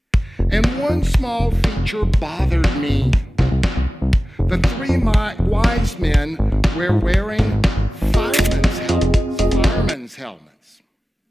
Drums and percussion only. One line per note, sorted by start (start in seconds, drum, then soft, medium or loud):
0.14 kick loud
0.64 kick loud
0.64 snare loud
1.14 kick loud
1.64 kick loud
1.64 snare loud
2.14 kick loud
2.64 kick loud
2.64 snare loud
3.13 kick loud
3.38 kick medium
3.38 snare medium
3.63 kick loud
3.63 snare loud
4.13 kick loud
4.64 kick loud
4.64 snare loud
5.14 kick loud
5.64 kick loud
5.64 snare loud
6.14 kick loud
6.64 kick loud
6.64 snare loud
7.14 kick loud
7.39 kick medium
7.39 snare medium
7.64 kick loud
7.64 snare loud
8.14 kick loud
8.14 closed hi-hat medium
8.39 closed hi-hat medium
8.51 closed hi-hat soft
8.64 kick loud
8.64 snare loud
8.64 closed hi-hat medium
8.89 closed hi-hat medium
9.01 closed hi-hat soft
9.14 kick loud
9.14 closed hi-hat medium
9.39 closed hi-hat medium
9.51 closed hi-hat soft
9.64 kick loud
9.64 snare loud
9.64 closed hi-hat medium
9.89 closed hi-hat medium